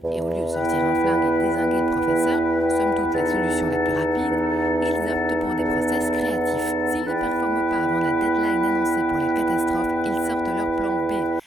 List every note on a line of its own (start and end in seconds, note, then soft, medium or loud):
0.04 0.92 E2 medium
0.52 1.53 B3 soft
0.52 1.54 E4 soft
0.52 1.54 B4 soft
0.52 1.54 G5 soft
1.04 1.95 E2 soft
1.54 2.57 B3 soft
1.54 2.59 E4 soft
1.54 2.59 B4 soft
1.54 2.57 G5 soft
2.07 3.02 E2 soft
2.60 3.13 B3 soft
2.60 3.14 E4 soft
2.60 3.13 B4 soft
2.60 3.14 G5 soft
3.14 4.16 E2 medium
3.14 3.70 B3 soft
3.14 3.71 D#4 soft
3.14 3.70 A4 soft
3.14 3.71 F#5 soft
3.71 4.91 B3 soft
3.71 4.91 D#4 soft
3.71 4.90 A4 soft
3.71 4.90 F#5 soft
4.30 5.43 E2 medium
4.92 6.30 B3 soft
4.92 6.31 D#4 soft
4.92 6.30 A4 soft
4.92 6.30 F#5 soft
5.59 6.90 E2 soft
6.31 7.06 B3 soft
6.31 7.06 D#4 soft
6.31 7.06 A4 soft
6.31 7.07 F#5 soft
7.07 11.40 E2 soft
7.07 11.40 B3 soft
7.07 11.40 E4 soft
7.07 11.40 B4 soft
7.07 11.40 G5 soft